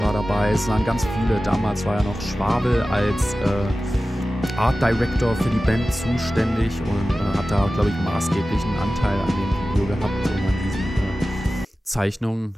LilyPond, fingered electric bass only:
\new Staff \with { instrumentName = "Fingered electric bass" } { \clef bass \time 4/4 \key fis \dorian \tempo 4 = 124 fis,,4.~ fis,,16 fis,,16 fis,,2 | \key b \major b,,,4. b,,,4 b,,,4 fis,,8 | b,,4. b,,,4 b,,,4 dis,,8 | e,,4. e,,4 e,,4 b,,8 |
e,4. e,,4 e,,4 cis,,8 | b,,,4. b,,,4 b,,,4 fis,,8 | }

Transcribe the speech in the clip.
war dabei. Es waren ganz viele. Damals war ja noch Schwabel als äh, Art Director für die Band zuständig und äh, hat da, glaube ich, maßgeblichen Anteil an dem Video gehabt und an diesen mhm. äh, Zeichnungen.